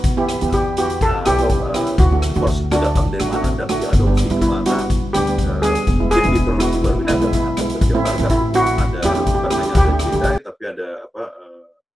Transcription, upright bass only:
0.04 E2
0.42 E2
1.27 B1
1.98 D2
2.36 D2
3.21 A1
3.93 G1
4.30 G1
5.15 D2
5.88 E1
6.25 E1
7.10 B1
7.81 A1
8.19 A1
9.04 E2
9.75 D2
10.13 D2

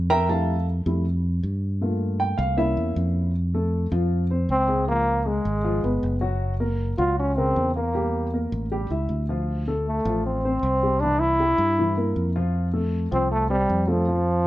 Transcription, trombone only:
4.51 C4
4.88 A#3
5.28 G#3
6.98 F4
7.19 C#4
7.37 C4
7.75 A#3
9.87 A3
10.26 C4
11.00 D4
11.19 E4
13.12 C4
13.31 A3
13.50 G3
13.89 F3

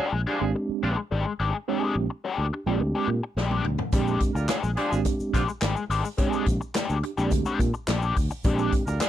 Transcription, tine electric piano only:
0.27 D4 G4
0.41 G#3 C4 D4 G4
1.68 G#3 C4 D4 G4
2.52 D4 G4
2.66 G#3 C4 D4 F4
2.73 G4
3.93 G#3 C4 D4 G4
4.78 D4 G4
4.91 G#3 C4 D4 F#4
4.98 G4
6.18 G#3 C4 D4 G4
7.03 D4 G4
7.18 G#3 C4 D4 G4
8.45 G#3 C4 D4 G4

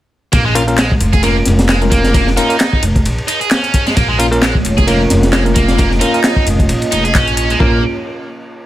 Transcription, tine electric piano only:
0.55 A#3 C#4 F4 A#4
0.68 A#3 C#4 F4 A#4
1.23 A#3 C#4 F4 A#4
1.82 A#3 C#4 F4 A#4
2.37 A#3 C#4 F4 A#4
2.49 A#3 C#4 F4 A#4
4.19 A#3 C#4 F4 A#4
4.32 A#3 C#4 F4 A#4
4.87 A#3 C#4 F4 A#4
5.46 A#3 C#4 F4 A#4
6.01 A#3 C#4 F4 A#4
6.14 A#3 C#4 F4 A#4
7.60 A#3 C#4 F4 A#4

